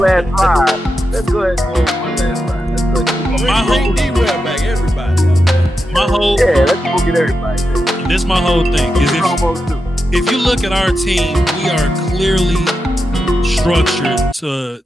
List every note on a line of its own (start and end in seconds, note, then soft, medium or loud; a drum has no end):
0.00 1.24 C3 medium
0.00 1.24 F3 medium
0.00 1.24 A3 medium
0.00 3.64 F4 medium
0.08 kick loud
0.08 shaker soft
0.24 0.60 F1 loud
0.24 tabla tin medium
0.38 closed hi-hat medium
0.38 shaker medium
0.55 0.67 F4 medium
0.55 tabla tin medium
0.55 shaker soft
0.68 0.78 A4 medium
0.68 clap loud
0.68 shaker soft
0.85 1.20 F1 loud
0.85 1.26 C4 loud
0.85 kick loud
0.98 kick medium
0.98 closed hi-hat medium
0.98 shaker medium
1.16 shaker soft
1.28 1.65 F1 loud
1.28 3.65 D#3 medium
1.28 6.04 A#3 medium
1.28 1.56 F4 loud
1.28 kick loud
1.28 shaker soft
1.58 1.74 D#5 medium
1.58 closed hi-hat medium
1.58 tabla na medium
1.58 tabla ge medium
1.58 shaker medium
1.75 1.83 C2 loud
1.75 1.88 D#3 medium
1.75 1.88 F#3 medium
1.75 1.89 A#3 medium
1.75 1.87 F4 medium
1.75 1.89 F4 medium
1.75 shaker soft
1.88 2.46 F5 loud
1.88 clap loud
1.88 tabla na medium
1.88 shaker soft
2.04 3.50 D#3 medium
2.04 3.51 F#3 medium
2.04 3.52 A#3 medium
2.08 3.52 F4 medium
2.17 2.29 F1 medium
2.17 closed hi-hat loud
2.17 shaker medium
2.35 tabla na medium
2.35 tabla tin soft
2.35 shaker soft
2.48 kick loud
2.48 shaker soft
2.65 3.00 F1 loud
2.78 closed hi-hat medium
2.78 shaker medium
2.95 3.07 F4 medium
2.95 shaker medium
3.08 3.18 A4 medium
3.08 clap loud
3.08 shaker soft
3.25 3.60 F1 loud
3.25 3.66 C4 loud
3.25 kick medium
3.38 closed hi-hat medium
3.38 shaker medium
3.55 4.11 C#3 medium
3.55 4.11 F#3 medium
3.55 4.11 A#3 medium
3.55 4.12 F#4 loud
3.55 tabla tin soft
3.55 shaker soft
3.68 4.05 F1 medium
3.68 6.06 C#3 medium
3.68 3.96 F4 loud
3.68 6.06 F#4 medium
3.68 shaker soft
3.85 claves medium
3.97 4.14 D#5 medium
3.97 closed hi-hat medium
3.97 tabla na medium
3.97 tabla ge medium
3.97 shaker medium
4.15 4.23 C2 loud
4.15 4.41 C#3 medium
4.15 4.41 F#3 medium
4.15 4.41 A#3 medium
4.15 4.27 F4 medium
4.15 4.42 F#4 medium
4.15 shaker medium
4.28 4.87 F5 loud
4.28 clap medium
4.28 tabla na medium
4.28 shaker soft
4.44 4.53 C#3 medium
4.44 4.53 F#3 medium
4.44 4.53 A#3 medium
4.44 4.54 F#4 loud
4.58 5.07 F1 medium
4.58 closed hi-hat medium
4.58 tabla ge medium
4.58 shaker medium
4.75 tabla na medium
4.75 shaker soft
4.88 kick loud
4.88 shaker soft
5.04 5.67 F2 loud
5.04 tabla tin medium
5.17 5.34 D#4 medium
5.17 closed hi-hat medium
5.17 shaker medium
5.35 tabla tin soft
5.35 shaker soft
5.48 5.64 C5 loud
5.48 clap loud
5.48 shaker soft
5.65 6.01 F1 medium
5.65 kick loud
5.78 kick medium
5.78 closed hi-hat medium
5.78 shaker medium
5.96 6.07 C5 loud
5.96 shaker soft
6.08 6.45 F1 medium
6.08 10.84 C3 medium
6.08 10.84 F3 medium
6.08 10.84 A3 medium
6.08 6.37 F4 loud
6.08 10.84 F4 medium
6.08 kick loud
6.08 shaker soft
6.37 6.54 D#5 medium
6.37 closed hi-hat medium
6.37 tabla na medium
6.37 tabla ge medium
6.37 shaker medium
6.54 6.63 C2 medium
6.54 6.68 C3 medium
6.54 6.68 F3 medium
6.54 6.68 A3 medium
6.54 6.67 F4 medium
6.54 6.69 F4 medium
6.54 shaker soft
6.68 clap medium
6.68 tabla na medium
6.68 shaker soft
6.83 8.30 C3 medium
6.83 8.31 F3 medium
6.83 8.31 A3 medium
6.83 8.32 F4 medium
6.83 7.43 F5 loud
6.98 7.09 F1 medium
6.98 closed hi-hat medium
6.98 shaker medium
7.15 tabla na medium
7.15 tabla tin soft
7.15 shaker soft
7.28 kick loud
7.28 shaker soft
7.45 7.80 F1 loud
7.58 closed hi-hat medium
7.58 shaker medium
7.75 7.87 F4 medium
7.75 shaker soft
7.88 7.98 A4 medium
7.88 clap medium
7.88 shaker soft
8.05 8.40 F1 loud
8.05 8.46 C4 loud
8.05 kick medium
8.18 closed hi-hat medium
8.18 shaker medium
8.34 8.91 C3 medium
8.34 8.91 F3 medium
8.34 8.91 A3 medium
8.34 8.92 F4 medium
8.34 tabla tin medium
8.34 shaker soft
8.47 8.85 F1 medium
8.47 8.76 F4 loud
8.47 shaker soft
8.65 claves medium
8.77 8.93 D#5 medium
8.77 closed hi-hat medium
8.77 tabla na medium
8.77 tabla ge medium
8.77 shaker medium
8.94 9.03 C2 loud
8.94 9.20 C3 medium
8.94 9.21 F3 medium
8.94 9.21 A3 medium
8.94 9.07 F4 medium
8.94 9.21 F4 medium
8.94 shaker soft
9.08 clap medium
9.08 tabla na medium
9.08 shaker soft
9.24 9.33 C3 medium
9.24 9.33 F3 medium
9.24 9.33 A3 medium
9.24 9.34 F4 loud
9.24 9.83 F5 loud
9.37 9.48 F1 medium
9.37 closed hi-hat medium
9.37 tabla ge medium
9.37 shaker medium
9.55 tabla na medium
9.55 shaker soft
9.67 kick loud
9.67 shaker soft
9.85 10.20 F1 loud
9.85 tabla tin medium
9.98 closed hi-hat medium
9.98 shaker medium
10.15 10.27 F4 medium
10.15 tabla tin soft
10.15 shaker soft
10.28 10.38 A4 medium
10.28 clap medium
10.28 shaker soft
10.45 10.80 F1 loud
10.45 10.86 C4 loud
10.45 kick loud
10.57 kick medium
10.57 closed hi-hat medium
10.57 shaker medium
10.75 shaker soft
10.87 11.25 F1 loud
10.87 13.25 D#3 medium
10.87 14.33 F#3 medium
10.87 13.25 A#3 medium
10.87 11.16 F4 loud
10.87 13.25 F4 medium
10.87 kick loud
10.87 shaker soft
11.17 11.33 D#5 medium
11.17 closed hi-hat medium
11.17 tabla na medium
11.17 tabla ge medium
11.17 shaker medium
11.34 11.43 C2 loud
11.34 11.48 D#3 medium
11.34 11.48 F#3 medium
11.34 11.48 A#3 medium
11.34 11.47 F4 medium
11.34 11.49 F4 medium
11.34 shaker soft
11.48 clap loud
11.48 tabla na medium
11.48 shaker soft
11.63 13.10 D#3 medium
11.63 13.11 F#3 medium
11.63 13.11 A#3 medium
11.63 12.23 F5 loud
11.67 13.12 F4 medium
11.78 11.89 F1 medium
11.78 closed hi-hat loud
11.78 shaker medium
11.95 tabla na medium
11.95 tabla tin soft
11.95 shaker soft
12.08 kick medium
12.08 shaker soft
12.25 12.60 F1 loud
12.38 closed hi-hat medium
12.38 shaker medium
12.55 12.67 F4 medium
12.55 shaker soft
12.67 12.78 A4 medium
12.67 clap loud
12.67 shaker soft
12.85 13.20 F1 loud
12.85 13.26 C4 loud
12.85 kick medium
12.97 closed hi-hat loud
12.97 shaker medium
13.13 13.70 C#3 medium
13.13 13.71 F#3 medium
13.13 13.71 A#3 medium
13.13 13.71 F#4 loud
13.13 tabla tin medium
13.13 shaker soft
13.28 13.65 F1 loud
13.28 14.33 C#3 medium
13.28 14.33 A#3 medium
13.28 13.56 F4 loud
13.28 14.33 F#4 loud
13.28 shaker soft
13.45 claves medium
13.57 13.73 D#5 medium
13.57 closed hi-hat medium
13.57 tabla na medium
13.57 tabla ge medium
13.57 shaker medium
13.74 13.83 C2 loud
13.74 14.00 C#3 medium
13.74 14.01 F#3 medium
13.74 14.01 A#3 medium
13.74 13.87 F4 medium
13.74 14.01 F#4 medium
13.74 shaker soft
13.87 clap loud
13.87 tabla na medium
13.87 shaker soft
14.04 14.13 C#3 medium
14.04 14.13 F#3 medium
14.04 14.13 A#3 medium
14.04 14.14 F#4 medium
14.04 14.33 F5 loud
14.04 claves medium
14.18 14.29 F1 medium
14.18 closed hi-hat loud
14.18 tabla ge medium
14.18 shaker medium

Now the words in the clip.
last ride. Let's go ahead and go on one last ride. Let's go ahead and do it. My Bring, whole- D Well back, everybody, huh? my whole Yeah, let's go get everybody's ass. this my whole thing Look is at if too. if you look at our team, we are clearly structured to